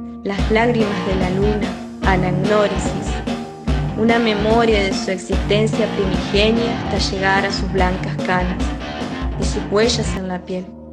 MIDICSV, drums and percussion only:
0, 0, Header, 1, 2, 480
1, 0, Start_track
1, 0, Key_signature, -2, "minor"
1, 0, Tempo, 410678
1, 457, Time_signature, 4, 2, 24, 8
1, 11890, End_track
2, 0, Start_track
2, 0, Title_t, "Drums"
2, 450, Note_on_c, 9, 38, 119
2, 451, Note_on_c, 9, 46, 58
2, 456, Note_on_c, 9, 36, 111
2, 567, Note_off_c, 9, 38, 0
2, 568, Note_off_c, 9, 46, 0
2, 572, Note_off_c, 9, 36, 0
2, 934, Note_on_c, 9, 38, 101
2, 935, Note_on_c, 9, 46, 61
2, 1051, Note_off_c, 9, 38, 0
2, 1052, Note_off_c, 9, 46, 0
2, 1299, Note_on_c, 9, 36, 89
2, 1415, Note_off_c, 9, 36, 0
2, 1416, Note_on_c, 9, 38, 107
2, 1417, Note_on_c, 9, 46, 65
2, 1419, Note_on_c, 9, 36, 102
2, 1532, Note_off_c, 9, 38, 0
2, 1534, Note_off_c, 9, 46, 0
2, 1535, Note_off_c, 9, 36, 0
2, 1660, Note_on_c, 9, 36, 84
2, 1777, Note_off_c, 9, 36, 0
2, 1901, Note_on_c, 9, 38, 117
2, 1902, Note_on_c, 9, 46, 56
2, 2018, Note_off_c, 9, 38, 0
2, 2019, Note_off_c, 9, 46, 0
2, 2380, Note_on_c, 9, 38, 109
2, 2381, Note_on_c, 9, 46, 62
2, 2382, Note_on_c, 9, 36, 113
2, 2497, Note_off_c, 9, 38, 0
2, 2498, Note_off_c, 9, 46, 0
2, 2499, Note_off_c, 9, 36, 0
2, 2857, Note_on_c, 9, 38, 105
2, 2858, Note_on_c, 9, 46, 62
2, 2973, Note_off_c, 9, 38, 0
2, 2975, Note_off_c, 9, 46, 0
2, 3221, Note_on_c, 9, 36, 89
2, 3337, Note_on_c, 9, 38, 113
2, 3338, Note_off_c, 9, 36, 0
2, 3338, Note_on_c, 9, 46, 61
2, 3341, Note_on_c, 9, 36, 91
2, 3454, Note_off_c, 9, 38, 0
2, 3455, Note_off_c, 9, 46, 0
2, 3458, Note_off_c, 9, 36, 0
2, 3581, Note_on_c, 9, 36, 73
2, 3698, Note_off_c, 9, 36, 0
2, 3821, Note_on_c, 9, 38, 113
2, 3822, Note_on_c, 9, 46, 58
2, 3938, Note_off_c, 9, 38, 0
2, 3939, Note_off_c, 9, 46, 0
2, 4297, Note_on_c, 9, 38, 104
2, 4298, Note_on_c, 9, 36, 121
2, 4298, Note_on_c, 9, 46, 52
2, 4414, Note_off_c, 9, 38, 0
2, 4415, Note_off_c, 9, 36, 0
2, 4415, Note_off_c, 9, 46, 0
2, 4780, Note_on_c, 9, 38, 117
2, 4781, Note_on_c, 9, 46, 60
2, 4897, Note_off_c, 9, 38, 0
2, 4898, Note_off_c, 9, 46, 0
2, 5139, Note_on_c, 9, 36, 74
2, 5256, Note_off_c, 9, 36, 0
2, 5261, Note_on_c, 9, 36, 99
2, 5263, Note_on_c, 9, 38, 115
2, 5264, Note_on_c, 9, 46, 59
2, 5378, Note_off_c, 9, 36, 0
2, 5380, Note_off_c, 9, 38, 0
2, 5381, Note_off_c, 9, 46, 0
2, 5502, Note_on_c, 9, 36, 75
2, 5618, Note_off_c, 9, 36, 0
2, 5741, Note_on_c, 9, 38, 123
2, 5742, Note_on_c, 9, 46, 68
2, 5858, Note_off_c, 9, 38, 0
2, 5859, Note_off_c, 9, 46, 0
2, 6222, Note_on_c, 9, 36, 122
2, 6223, Note_on_c, 9, 38, 120
2, 6224, Note_on_c, 9, 46, 65
2, 6339, Note_off_c, 9, 36, 0
2, 6340, Note_off_c, 9, 38, 0
2, 6341, Note_off_c, 9, 46, 0
2, 6697, Note_on_c, 9, 38, 106
2, 6698, Note_on_c, 9, 46, 68
2, 6814, Note_off_c, 9, 38, 0
2, 6815, Note_off_c, 9, 46, 0
2, 7057, Note_on_c, 9, 36, 80
2, 7174, Note_off_c, 9, 36, 0
2, 7174, Note_on_c, 9, 38, 119
2, 7176, Note_on_c, 9, 36, 112
2, 7176, Note_on_c, 9, 46, 56
2, 7291, Note_off_c, 9, 38, 0
2, 7292, Note_off_c, 9, 46, 0
2, 7293, Note_off_c, 9, 36, 0
2, 7417, Note_on_c, 9, 36, 77
2, 7534, Note_off_c, 9, 36, 0
2, 7660, Note_on_c, 9, 38, 56
2, 7777, Note_off_c, 9, 38, 0
2, 7786, Note_on_c, 9, 48, 63
2, 7903, Note_off_c, 9, 48, 0
2, 7903, Note_on_c, 9, 45, 84
2, 8016, Note_on_c, 9, 43, 99
2, 8020, Note_off_c, 9, 45, 0
2, 8133, Note_off_c, 9, 43, 0
2, 8137, Note_on_c, 9, 36, 103
2, 8143, Note_on_c, 9, 38, 107
2, 8144, Note_on_c, 9, 49, 101
2, 8254, Note_off_c, 9, 36, 0
2, 8260, Note_off_c, 9, 38, 0
2, 8261, Note_off_c, 9, 49, 0
2, 8616, Note_on_c, 9, 38, 100
2, 8617, Note_on_c, 9, 46, 54
2, 8733, Note_off_c, 9, 38, 0
2, 8734, Note_off_c, 9, 46, 0
2, 8857, Note_on_c, 9, 36, 75
2, 8974, Note_off_c, 9, 36, 0
2, 9095, Note_on_c, 9, 36, 115
2, 9095, Note_on_c, 9, 38, 115
2, 9096, Note_on_c, 9, 46, 64
2, 9212, Note_off_c, 9, 36, 0
2, 9212, Note_off_c, 9, 38, 0
2, 9213, Note_off_c, 9, 46, 0
2, 9569, Note_on_c, 9, 38, 107
2, 9570, Note_on_c, 9, 46, 60
2, 9686, Note_off_c, 9, 38, 0
2, 9687, Note_off_c, 9, 46, 0
2, 9813, Note_on_c, 9, 36, 78
2, 9930, Note_off_c, 9, 36, 0
2, 10049, Note_on_c, 9, 38, 95
2, 10050, Note_on_c, 9, 46, 54
2, 10052, Note_on_c, 9, 36, 97
2, 10166, Note_off_c, 9, 38, 0
2, 10167, Note_off_c, 9, 46, 0
2, 10169, Note_off_c, 9, 36, 0
2, 10527, Note_on_c, 9, 38, 111
2, 10528, Note_on_c, 9, 46, 51
2, 10644, Note_off_c, 9, 38, 0
2, 10645, Note_off_c, 9, 46, 0
2, 10771, Note_on_c, 9, 36, 88
2, 10888, Note_off_c, 9, 36, 0
2, 11009, Note_on_c, 9, 38, 113
2, 11010, Note_on_c, 9, 46, 51
2, 11012, Note_on_c, 9, 36, 120
2, 11126, Note_off_c, 9, 38, 0
2, 11127, Note_off_c, 9, 46, 0
2, 11129, Note_off_c, 9, 36, 0
2, 11488, Note_on_c, 9, 38, 113
2, 11489, Note_on_c, 9, 46, 48
2, 11605, Note_off_c, 9, 38, 0
2, 11606, Note_off_c, 9, 46, 0
2, 11733, Note_on_c, 9, 36, 72
2, 11850, Note_off_c, 9, 36, 0
2, 11890, End_track
0, 0, End_of_file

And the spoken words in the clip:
las lágrimas de la luna, anagnórisis, una memoria de su existencia primigenia hasta llegar a sus blancas canas y sus huellas en la piel,